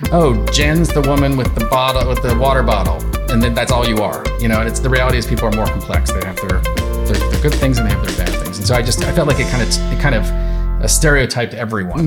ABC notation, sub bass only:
X:1
M:4/4
L:1/16
Q:1/4=107
K:Aphr
V:1 name="Sub bass" clef=bass
A,,,6 G,,,3 z E,,,2 z2 G,,,2 | A,,,6 G,,,3 z E,,,2 z2 G,,,2 | A,,,6 F,,,3 z C,,2 z2 A,,,2 | B,,,6 A,,,3 z F,,,2 z2 E,,,2 |
F,,,2 F,,,12- F,,,2 |]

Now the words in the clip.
oh, Jen's the woman with the bottle with the water bottle, and then that's all you are, you know. And it's the reality is people are more complex. They have their their their good things and they have their bad things. And so I just I felt like it kind of it kind of uh, stereotyped everyone.